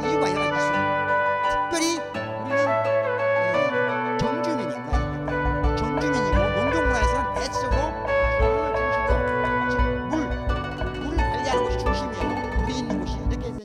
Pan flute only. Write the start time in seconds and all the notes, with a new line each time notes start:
0.03 A4
0.37 D5
0.55 D5
1.08 D5
2.51 C#5
2.68 E5
2.83 C#5
3.02 B4
3.20 C#5
3.53 D5
3.73 B4
3.90 A4
4.23 D5
5.29 B4
5.54 D5
5.63 A4
6.01 B4
6.35 D5
6.71 B4
8.07 C#5
8.39 A4
8.72 C#5
9.06 B4